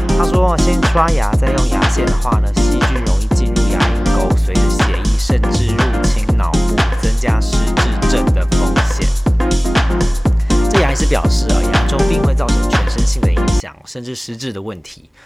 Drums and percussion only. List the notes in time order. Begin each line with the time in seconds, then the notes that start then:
0.09 open hi-hat
0.23 cabasa
0.34 kick, cabasa
0.48 cabasa
0.59 open hi-hat
0.73 cabasa
0.83 kick, clap, cabasa
0.97 cross-stick, cabasa
1.08 open hi-hat
1.22 cabasa
1.33 kick, cabasa
1.47 cross-stick, cabasa
1.58 open hi-hat
1.72 cabasa
1.83 kick, clap, cabasa
1.97 cabasa
2.07 cross-stick, open hi-hat
2.22 cabasa
2.32 kick, cabasa
2.46 cabasa
2.57 open hi-hat
2.71 cabasa
2.82 kick, clap, cabasa
2.96 cross-stick, cabasa
3.07 open hi-hat
3.21 cabasa
3.31 kick, cabasa
3.46 cabasa
3.56 open hi-hat
3.70 cabasa
3.81 kick, clap, cabasa
3.95 cabasa
4.06 open hi-hat
4.20 cabasa
4.30 kick, cabasa
4.45 cabasa
4.55 open hi-hat
4.70 cabasa
4.80 kick, clap, cabasa
4.94 cross-stick, cabasa
5.05 open hi-hat
5.19 cabasa
5.30 kick, cabasa
5.44 cross-stick, cabasa
5.54 kick, open hi-hat
5.69 cabasa
5.79 kick, clap, cabasa
5.94 cabasa
6.04 cross-stick, open hi-hat
6.18 cabasa
6.29 kick, cabasa
6.43 cabasa
6.54 open hi-hat
6.68 cabasa
6.78 kick, clap, cabasa
6.92 cross-stick, cabasa
7.03 open hi-hat
7.18 cabasa
7.28 kick, cabasa
7.42 cabasa
7.53 open hi-hat
7.67 cabasa
7.78 kick, clap, cabasa
7.92 cabasa
8.02 open hi-hat
8.17 cabasa
8.27 kick, cabasa
8.41 cabasa
8.52 open hi-hat
8.66 cabasa
8.77 kick, clap, cabasa
8.91 cross-stick, cabasa
9.02 open hi-hat
9.16 cabasa
9.26 kick, cabasa
9.40 cross-stick, cabasa
9.51 open hi-hat
9.65 cabasa
9.76 kick, clap, cabasa
9.90 cabasa
10.01 cross-stick, open hi-hat
10.15 cabasa
10.25 kick, cabasa
10.40 cabasa
10.50 open hi-hat
10.65 cabasa
10.75 kick, clap, cabasa
10.89 cross-stick, cabasa
11.00 open hi-hat
11.14 cabasa
11.25 kick, cabasa
11.39 cabasa
11.49 open hi-hat
11.64 cabasa
11.74 kick, clap, cabasa
11.89 cabasa
11.99 open hi-hat
12.13 cabasa
12.24 kick, cabasa
12.38 cabasa
12.49 open hi-hat
12.63 cabasa
12.73 kick, clap, cabasa
12.87 cross-stick, cabasa
12.98 open hi-hat
13.13 cabasa
13.23 kick, cabasa
13.37 cross-stick, cabasa
13.48 kick, open hi-hat